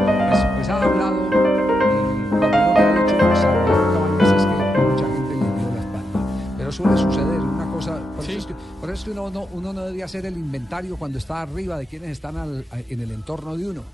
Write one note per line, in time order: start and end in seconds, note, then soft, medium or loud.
0.00 0.32 G2 soft
0.00 0.30 G3 soft
0.00 0.30 B3 soft
0.00 0.30 D4 soft
0.00 0.36 D5 medium
0.07 0.21 D#5 medium
0.20 0.33 F5 soft
0.32 0.82 C2 soft
0.32 0.70 D#5 medium
0.69 0.83 D5 soft
0.82 1.31 G3 soft
0.82 1.32 C4 soft
0.82 1.32 D#4 soft
0.82 1.30 C5 medium
1.32 1.78 G3 soft
1.32 1.78 C4 soft
1.32 1.78 D#4 soft
1.32 1.46 C5 medium
1.45 1.58 D5 medium
1.58 1.70 C5 medium
1.69 1.81 A#4 medium
1.80 2.31 G#2 soft
1.80 2.43 C5 medium
2.31 2.74 G#3 soft
2.31 2.74 C4 soft
2.31 2.75 D#4 soft
2.42 2.54 D#5 medium
2.53 2.77 F5 medium
2.76 3.17 G#3 medium
2.76 3.17 C4 soft
2.76 3.18 D#4 medium
2.76 2.99 D#5 medium
2.96 3.09 C5 medium
3.08 3.20 D5 medium
3.19 3.67 F2 medium
3.19 3.65 G#3 soft
3.19 3.65 C4 soft
3.19 3.65 F4 soft
3.19 3.31 C5 medium
3.31 3.43 D5 medium
3.42 3.55 C5 medium
3.54 3.68 A#4 medium
3.67 4.20 F#2 medium
3.67 4.17 F#3 soft
3.67 4.17 C4 soft
3.67 4.20 A4 medium
3.71 4.18 D#4 soft
4.20 4.74 G2 soft
4.20 4.72 F3 soft
4.20 4.72 G3 soft
4.20 4.73 D4 soft
4.20 4.61 B4 medium
4.59 4.75 D5 medium
4.75 5.23 C3 soft
4.75 5.30 G3 soft
4.75 5.29 D#4 soft
4.75 6.50 C5 medium
5.41 5.92 G2 soft
6.14 6.65 C2 soft
6.84 10.94 C2 soft
6.84 10.94 G2 soft
6.84 10.95 G3 soft
6.84 10.95 C4 soft
6.84 10.95 D#4 soft
6.84 10.95 G4 soft